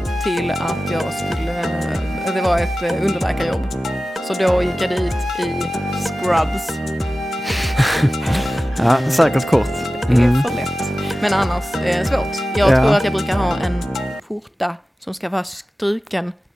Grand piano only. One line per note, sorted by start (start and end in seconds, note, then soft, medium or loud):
0.00 0.10 G#3 medium
0.00 0.11 C4 medium
0.00 0.11 F4 medium
0.00 0.11 G#4 medium
0.68 1.57 G3 medium
0.68 1.57 A#3 medium
0.68 1.57 D4 medium
0.68 1.57 G4 loud
1.63 1.85 G3 medium
1.63 1.85 A#3 medium
1.63 1.86 D#4 medium
1.63 1.86 G4 medium
1.95 2.40 G3 medium
1.95 2.40 A#3 medium
1.95 2.41 D#4 medium
1.95 2.41 G4 loud
2.45 2.63 G3 medium
2.45 2.63 A#3 medium
2.45 2.63 D#4 medium
2.45 2.63 G4 medium
3.21 4.09 A#3 medium
3.21 4.10 C4 medium
3.21 4.10 D#4 medium
3.21 4.10 G4 loud
4.16 4.38 A#3 medium
4.16 4.38 C4 medium
4.16 4.38 D#4 medium
4.16 4.38 G4 medium
4.47 4.93 G#3 medium
4.47 4.93 C4 medium
4.47 4.93 F4 medium
4.47 4.93 G#4 loud
4.97 5.16 G#3 medium
4.97 5.16 C4 medium
4.97 5.16 F4 medium
4.97 5.16 G#4 medium
5.74 6.62 G3 medium
5.74 6.62 A#3 medium
5.74 6.62 D4 medium
5.74 6.62 G4 loud
6.68 6.91 G3 medium
6.68 6.91 A#3 medium
6.68 6.91 D#4 medium
6.68 6.91 G4 medium
7.00 7.46 G3 medium
7.00 7.46 A#3 medium
7.00 7.46 D#4 medium
7.00 7.46 G4 loud
7.50 7.68 G3 medium
7.50 7.68 A#3 medium
7.50 7.69 D#4 medium
7.50 7.69 G4 medium
8.26 9.15 A#3 medium
8.26 9.15 C4 medium
8.26 9.15 D#4 medium
8.26 9.15 G4 loud
9.21 9.43 A#3 medium
9.21 9.43 C4 medium
9.21 9.43 D#4 medium
9.21 9.43 G4 medium
9.53 9.98 G#3 loud
9.53 9.98 C4 medium
9.53 9.98 F4 medium
9.53 9.99 G#4 loud
10.03 10.21 G#3 medium
10.03 10.21 C4 medium
10.03 10.21 F4 medium
10.03 10.21 G#4 medium
10.79 11.67 G3 medium
10.79 11.68 A#3 medium
10.79 11.68 D4 medium
10.79 11.68 G4 loud
11.74 11.96 G3 medium
11.74 11.96 A#3 medium
11.74 11.96 D#4 medium
11.74 11.96 G4 medium
12.05 12.51 G3 loud
12.05 12.51 A#3 medium
12.05 12.51 D#4 medium
12.05 12.51 G4 loud
12.55 12.74 G3 medium
12.55 12.74 A#3 medium
12.55 12.74 D#4 medium
12.55 12.74 G4 medium
13.32 14.20 A#3 medium
13.32 14.20 C4 medium
13.32 14.20 D#4 medium
13.32 14.20 G4 loud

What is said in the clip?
till att jag skulle, det var ett eh, underläkarjobb. Så då gick jag dit i scrubs. Ja, säkert kort. Det är Mm. för lätt. Men annars eh, svårt. Jag Ja. tror att jag brukar ha en skjorta som ska vara struken,